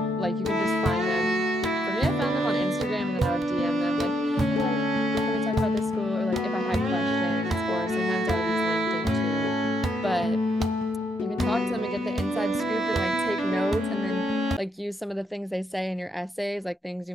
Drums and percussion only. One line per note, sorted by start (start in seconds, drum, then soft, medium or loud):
0.46 cajon slap medium
0.86 cajon bass medium
1.64 cajon slap medium
2.03 cajon bass medium
2.22 cajon slap soft
2.81 cajon slap medium
3.21 cajon bass medium
3.42 cajon slap soft
4.00 cajon slap medium
4.39 cajon bass medium
4.60 cajon slap soft
5.17 cajon slap medium
5.38 cajon slap soft
5.57 cajon bass medium
5.77 cajon slap soft
5.96 cajon slap soft
6.36 cajon slap medium
6.74 cajon bass medium
6.74 cajon slap soft
7.51 cajon bass medium
7.51 cajon slap medium
8.29 cajon bass medium
8.29 cajon slap medium
8.68 cajon slap soft
9.07 cajon bass medium
9.07 cajon slap medium
9.84 cajon bass medium
9.84 cajon slap medium
10.62 cajon bass medium
10.62 cajon slap medium
11.01 cajon slap soft
11.40 cajon bass medium
11.40 cajon slap medium
12.18 cajon bass medium
12.18 cajon slap medium
12.96 cajon bass medium
12.96 cajon slap medium
13.35 cajon slap soft
13.73 cajon bass soft
13.73 cajon slap soft
14.12 cajon slap soft
14.51 cajon bass soft
14.51 cajon slap soft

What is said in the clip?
Like you can just find them. For me, I found them on Instagram and then I would DM them like, "Hey, like can we talk about this school?" or like if I had questions or sometimes I would use LinkedIn too. But you can talk to them and get the inside scoop and like take notes and then like use some of the things they say in your essays, like things you